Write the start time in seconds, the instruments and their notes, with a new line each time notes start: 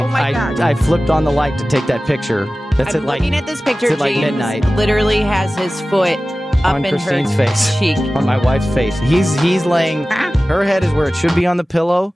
Already playing: fm bass A#2, synth keys C3 C#3 G#3 A#3 F4, analog synth pad G#4 C6, lead electric guitar C#5
0.11 closed hi-hat
0.34 fm bass A#1, synth keys C3 C#3 G#3 A#3 F4, analog synth pad A#5, closed hi-hat
0.58 fm bass A#2
0.81 fm bass A#1, synth keys C#3 G#3 A#3 C4 F4, lead electric guitar C5, kick, closed hi-hat
1.29 closed hi-hat
1.53 fm bass A#2
1.77 clap, closed hi-hat
2.24 closed hi-hat
2.72 lead electric guitar A#4, kick, closed hi-hat
3.19 fm bass F2, kick, closed hi-hat
3.67 lead electric guitar G#4, clap, closed hi-hat
3.91 clap, closed hi-hat
4.15 synth keys C#3 G#3 A#3 C4 F4, closed hi-hat
4.62 fm bass G#1, synth keys D#3 G#3 A#3 C4 G5, lead electric guitar G#4, analog synth pad A#4 G5 C6, kick, closed hi-hat, cabasa
5.09 lead electric guitar A#4, closed hi-hat, cabasa
5.34 fm bass G#2, cabasa
5.57 clap, closed hi-hat, cabasa
6.05 lead electric guitar C5, closed hi-hat, cabasa
6.29 cabasa
6.53 fm bass D#1, lead electric guitar F5, kick, closed hi-hat, cabasa
7.00 closed hi-hat, cabasa
7.24 fm bass G#2, cabasa
7.48 lead electric guitar D#5, clap, closed hi-hat, cabasa
7.72 closed hi-hat
7.95 fm bass G#1, synth keys D#3 G#3 A#3 C4 G4, closed hi-hat, cabasa
8.20 fm bass G#2, cabasa
8.42 fm bass G#1, synth keys D#3 G#3 A#3 C4 G4, lead electric guitar D#5, kick, closed hi-hat, cabasa
8.90 closed hi-hat, cabasa
9.14 fm bass G#2, clap, cabasa
9.39 lead electric guitar C5, clap, closed hi-hat, cabasa
9.86 closed hi-hat, cabasa
10.10 cabasa
10.34 fm bass C2, lead electric guitar A#4, kick, closed hi-hat, cabasa
10.82 fm bass G#1, closed hi-hat, cabasa
11.06 fm bass F2, cabasa
11.30 fm bass F2, clap, closed hi-hat, cabasa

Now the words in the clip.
Oh my I, gosh. I flipped on the light to take that picture. That's I'm at like looking at this picture. at, like, James midnight. literally has his foot up On in Christine's her face. cheek. on my wife's face. He's he's laying. Ah. Her head is where it should be on the pillow.